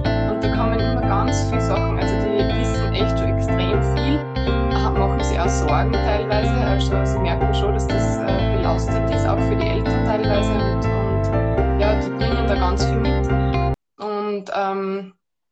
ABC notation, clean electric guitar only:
X:1
M:4/4
L:1/16
Q:"Swing 16ths" 1/4=122
K:Aphr
V:1 name="Clean electric guitar"
D2 z C A,2 C z3 D z3 E z | D2 z C A,2 C z8 z | D2 z C B,2 C z3 D z3 F z | D2 z C B,2 C z8 z |
D2 z C A,2 C z3 D z3 E z | D2 z C A,2 C z8 z | D2 z C B,2 C z3 D z3 F z |]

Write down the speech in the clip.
Und da kommen immer ganz viele Sachen. Also die wissen echt schon extrem viel, machen sie auch Sorgen teilweise. Also sie merken schon, dass das äh, belastend ist, auch für die Eltern teilweise. Und, und ja, die bringen da ganz viel mit. Und ähm,